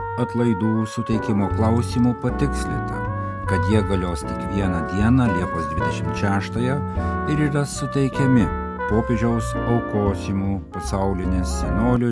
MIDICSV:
0, 0, Header, 1, 5, 480
1, 0, Start_track
1, 0, Tempo, 388601
1, 1381, Time_signature, 3, 2, 24, 8
1, 14779, End_track
2, 0, Start_track
2, 0, Title_t, "Muted trumpet"
2, 0, Program_c, 0, 59
2, 0, Note_on_c, 0, 70, 91
2, 697, Note_off_c, 0, 70, 0
2, 754, Note_on_c, 0, 71, 83
2, 921, Note_on_c, 0, 73, 80
2, 940, Note_off_c, 0, 71, 0
2, 1410, Note_on_c, 0, 71, 94
2, 1429, Note_off_c, 0, 73, 0
2, 1611, Note_on_c, 0, 67, 62
2, 1629, Note_off_c, 0, 71, 0
2, 1712, Note_on_c, 0, 69, 93
2, 1731, Note_off_c, 0, 67, 0
2, 2351, Note_off_c, 0, 69, 0
2, 2370, Note_on_c, 0, 69, 83
2, 2841, Note_on_c, 0, 66, 100
2, 2860, Note_off_c, 0, 69, 0
2, 3631, Note_on_c, 0, 71, 92
2, 3650, Note_off_c, 0, 66, 0
2, 3805, Note_on_c, 0, 73, 92
2, 3824, Note_off_c, 0, 71, 0
2, 4272, Note_off_c, 0, 73, 0
2, 4281, Note_on_c, 0, 71, 96
2, 4592, Note_on_c, 0, 69, 104
2, 4610, Note_off_c, 0, 71, 0
2, 5231, Note_off_c, 0, 69, 0
2, 5244, Note_on_c, 0, 69, 85
2, 5725, Note_on_c, 0, 66, 95
2, 5744, Note_off_c, 0, 69, 0
2, 6296, Note_off_c, 0, 66, 0
2, 6506, Note_on_c, 0, 71, 98
2, 6658, Note_off_c, 0, 71, 0
2, 6682, Note_on_c, 0, 73, 89
2, 7120, Note_off_c, 0, 73, 0
2, 7165, Note_on_c, 0, 71, 103
2, 7300, Note_off_c, 0, 71, 0
2, 7476, Note_on_c, 0, 69, 94
2, 8072, Note_off_c, 0, 69, 0
2, 8130, Note_on_c, 0, 69, 91
2, 8566, Note_off_c, 0, 69, 0
2, 8616, Note_on_c, 0, 66, 99
2, 9344, Note_off_c, 0, 66, 0
2, 9586, Note_on_c, 0, 74, 97
2, 10016, Note_off_c, 0, 74, 0
2, 10057, Note_on_c, 0, 71, 104
2, 10333, Note_off_c, 0, 71, 0
2, 10368, Note_on_c, 0, 69, 104
2, 10802, Note_off_c, 0, 69, 0
2, 10850, Note_on_c, 0, 71, 104
2, 11018, Note_on_c, 0, 72, 93
2, 11036, Note_off_c, 0, 71, 0
2, 11497, Note_on_c, 0, 74, 103
2, 11516, Note_off_c, 0, 72, 0
2, 12754, Note_off_c, 0, 74, 0
2, 13249, Note_on_c, 0, 68, 83
2, 13440, Note_on_c, 0, 65, 79
2, 13459, Note_off_c, 0, 68, 0
2, 14216, Note_on_c, 0, 68, 106
2, 14234, Note_off_c, 0, 65, 0
2, 14392, Note_on_c, 0, 65, 89
2, 14411, Note_off_c, 0, 68, 0
2, 14779, Note_off_c, 0, 65, 0
2, 14779, End_track
3, 0, Start_track
3, 0, Title_t, "Grand piano"
3, 0, Program_c, 1, 0
3, 1389, Note_on_c, 1, 67, 63
3, 1394, Note_on_c, 1, 49, 63
3, 1400, Note_on_c, 1, 66, 58
3, 1401, Note_on_c, 1, 71, 57
3, 1405, Note_on_c, 1, 74, 65
3, 2721, Note_off_c, 1, 67, 0
3, 2723, Note_off_c, 1, 49, 0
3, 2727, Note_off_c, 1, 66, 0
3, 2727, Note_off_c, 1, 71, 0
3, 2729, Note_off_c, 1, 74, 0
3, 2821, Note_on_c, 1, 52, 55
3, 2826, Note_on_c, 1, 57, 51
3, 2830, Note_on_c, 1, 62, 60
3, 2835, Note_on_c, 1, 55, 58
3, 2836, Note_on_c, 1, 71, 68
3, 4157, Note_off_c, 1, 52, 0
3, 4160, Note_off_c, 1, 57, 0
3, 4162, Note_off_c, 1, 62, 0
3, 4165, Note_off_c, 1, 55, 0
3, 4165, Note_off_c, 1, 71, 0
3, 5216, Note_on_c, 1, 54, 63
3, 5226, Note_on_c, 1, 64, 53
3, 5227, Note_on_c, 1, 59, 47
3, 5233, Note_on_c, 1, 69, 52
3, 5241, Note_on_c, 1, 73, 72
3, 5684, Note_off_c, 1, 54, 0
3, 5687, Note_off_c, 1, 59, 0
3, 5694, Note_off_c, 1, 64, 0
3, 5697, Note_off_c, 1, 69, 0
3, 5701, Note_off_c, 1, 73, 0
3, 5702, Note_on_c, 1, 54, 60
3, 5706, Note_on_c, 1, 59, 53
3, 5712, Note_on_c, 1, 64, 55
3, 5715, Note_on_c, 1, 69, 61
3, 5719, Note_on_c, 1, 73, 69
3, 5981, Note_off_c, 1, 54, 0
3, 5982, Note_off_c, 1, 59, 0
3, 5986, Note_off_c, 1, 64, 0
3, 5987, Note_off_c, 1, 69, 0
3, 5989, Note_off_c, 1, 73, 0
3, 6487, Note_on_c, 1, 55, 72
3, 6491, Note_on_c, 1, 61, 65
3, 6500, Note_on_c, 1, 66, 59
3, 6504, Note_on_c, 1, 71, 59
3, 6508, Note_on_c, 1, 74, 82
3, 6643, Note_off_c, 1, 55, 0
3, 6645, Note_off_c, 1, 61, 0
3, 6649, Note_off_c, 1, 66, 0
3, 6652, Note_off_c, 1, 71, 0
3, 6653, Note_off_c, 1, 74, 0
3, 7152, Note_on_c, 1, 54, 61
3, 7160, Note_on_c, 1, 59, 53
3, 7162, Note_on_c, 1, 64, 56
3, 7168, Note_on_c, 1, 69, 61
3, 7169, Note_on_c, 1, 74, 70
3, 8489, Note_off_c, 1, 54, 0
3, 8493, Note_off_c, 1, 59, 0
3, 8494, Note_off_c, 1, 64, 0
3, 8497, Note_off_c, 1, 69, 0
3, 8497, Note_off_c, 1, 74, 0
3, 8585, Note_on_c, 1, 54, 68
3, 8589, Note_on_c, 1, 59, 54
3, 8589, Note_on_c, 1, 64, 51
3, 8595, Note_on_c, 1, 69, 56
3, 8600, Note_on_c, 1, 74, 74
3, 9316, Note_off_c, 1, 54, 0
3, 9317, Note_off_c, 1, 64, 0
3, 9318, Note_off_c, 1, 59, 0
3, 9321, Note_off_c, 1, 69, 0
3, 9323, Note_off_c, 1, 74, 0
3, 10035, Note_on_c, 1, 54, 49
3, 10035, Note_on_c, 1, 59, 52
3, 10043, Note_on_c, 1, 64, 47
3, 10047, Note_on_c, 1, 69, 49
3, 10054, Note_on_c, 1, 74, 58
3, 10761, Note_off_c, 1, 54, 0
3, 10761, Note_off_c, 1, 59, 0
3, 10765, Note_off_c, 1, 64, 0
3, 10767, Note_off_c, 1, 69, 0
3, 10771, Note_off_c, 1, 74, 0
3, 11788, Note_on_c, 1, 56, 69
3, 11790, Note_on_c, 1, 60, 69
3, 11790, Note_on_c, 1, 62, 71
3, 11801, Note_on_c, 1, 70, 80
3, 11803, Note_on_c, 1, 65, 68
3, 12234, Note_off_c, 1, 56, 0
3, 12234, Note_off_c, 1, 60, 0
3, 12235, Note_off_c, 1, 62, 0
3, 12240, Note_off_c, 1, 70, 0
3, 12241, Note_off_c, 1, 65, 0
3, 12255, Note_on_c, 1, 56, 68
3, 12265, Note_on_c, 1, 60, 67
3, 12268, Note_on_c, 1, 62, 63
3, 12275, Note_on_c, 1, 65, 57
3, 12281, Note_on_c, 1, 70, 70
3, 12874, Note_off_c, 1, 56, 0
3, 12878, Note_off_c, 1, 60, 0
3, 12880, Note_off_c, 1, 62, 0
3, 12883, Note_off_c, 1, 65, 0
3, 12886, Note_off_c, 1, 70, 0
3, 13873, Note_on_c, 1, 54, 56
3, 13877, Note_on_c, 1, 48, 50
3, 13880, Note_on_c, 1, 70, 56
3, 13881, Note_on_c, 1, 65, 51
3, 13889, Note_on_c, 1, 73, 66
3, 14341, Note_off_c, 1, 54, 0
3, 14351, Note_on_c, 1, 56, 60
3, 14358, Note_on_c, 1, 61, 61
3, 14359, Note_on_c, 1, 72, 55
3, 14360, Note_on_c, 1, 54, 62
3, 14364, Note_on_c, 1, 75, 70
3, 14598, Note_off_c, 1, 48, 0
3, 14600, Note_off_c, 1, 65, 0
3, 14600, Note_off_c, 1, 70, 0
3, 14605, Note_off_c, 1, 73, 0
3, 14779, Note_off_c, 1, 54, 0
3, 14779, Note_off_c, 1, 56, 0
3, 14779, Note_off_c, 1, 61, 0
3, 14779, Note_off_c, 1, 72, 0
3, 14779, Note_off_c, 1, 75, 0
3, 14779, End_track
4, 0, Start_track
4, 0, Title_t, "Upright bass"
4, 0, Program_c, 2, 32
4, 1379, Note_on_c, 2, 47, 81
4, 1845, Note_off_c, 2, 47, 0
4, 1856, Note_on_c, 2, 42, 91
4, 2323, Note_off_c, 2, 42, 0
4, 2337, Note_on_c, 2, 38, 90
4, 2803, Note_off_c, 2, 38, 0
4, 2818, Note_on_c, 2, 35, 84
4, 3284, Note_off_c, 2, 35, 0
4, 3293, Note_on_c, 2, 33, 90
4, 3754, Note_off_c, 2, 33, 0
4, 3762, Note_on_c, 2, 31, 90
4, 4236, Note_off_c, 2, 31, 0
4, 4241, Note_on_c, 2, 30, 83
4, 4710, Note_off_c, 2, 30, 0
4, 4717, Note_on_c, 2, 37, 87
4, 5194, Note_off_c, 2, 37, 0
4, 5203, Note_on_c, 2, 35, 97
4, 5678, Note_off_c, 2, 35, 0
4, 5685, Note_on_c, 2, 38, 89
4, 5981, Note_off_c, 2, 38, 0
4, 6169, Note_on_c, 2, 40, 91
4, 6641, Note_off_c, 2, 40, 0
4, 6648, Note_on_c, 2, 47, 98
4, 7117, Note_off_c, 2, 47, 0
4, 7125, Note_on_c, 2, 45, 94
4, 7601, Note_off_c, 2, 45, 0
4, 7613, Note_on_c, 2, 43, 93
4, 8085, Note_off_c, 2, 43, 0
4, 8101, Note_on_c, 2, 42, 94
4, 8570, Note_off_c, 2, 42, 0
4, 8585, Note_on_c, 2, 40, 92
4, 9053, Note_off_c, 2, 40, 0
4, 9067, Note_on_c, 2, 38, 87
4, 9534, Note_off_c, 2, 38, 0
4, 9539, Note_on_c, 2, 35, 84
4, 10011, Note_off_c, 2, 35, 0
4, 10028, Note_on_c, 2, 33, 88
4, 10186, Note_on_c, 2, 31, 67
4, 10204, Note_off_c, 2, 33, 0
4, 10332, Note_off_c, 2, 31, 0
4, 10339, Note_on_c, 2, 28, 61
4, 10484, Note_off_c, 2, 28, 0
4, 10491, Note_on_c, 2, 38, 80
4, 10967, Note_off_c, 2, 38, 0
4, 10973, Note_on_c, 2, 36, 87
4, 11448, Note_off_c, 2, 36, 0
4, 11460, Note_on_c, 2, 34, 89
4, 11931, Note_off_c, 2, 34, 0
4, 11938, Note_on_c, 2, 38, 78
4, 12410, Note_off_c, 2, 38, 0
4, 12426, Note_on_c, 2, 41, 92
4, 12894, Note_off_c, 2, 41, 0
4, 12900, Note_on_c, 2, 39, 79
4, 13193, Note_off_c, 2, 39, 0
4, 13387, Note_on_c, 2, 36, 82
4, 13853, Note_off_c, 2, 36, 0
4, 13859, Note_on_c, 2, 37, 94
4, 14324, Note_off_c, 2, 37, 0
4, 14331, Note_on_c, 2, 34, 83
4, 14779, Note_off_c, 2, 34, 0
4, 14779, End_track
5, 0, Start_track
5, 0, Title_t, "Muted upright bass strokes"
5, 5999, Note_on_c, 9, 29, 34
5, 6122, Note_off_c, 9, 29, 0
5, 13216, Note_on_c, 9, 29, 31
5, 13339, Note_off_c, 9, 29, 0
5, 14779, End_track
0, 0, End_of_file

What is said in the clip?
atlaidų suteikimo klausimų patikslinta kad jie galios tik vieną dieną, Liepos 26-ąją, ir yra suteikiami popiežiaus aukosimų pasaulinės senolių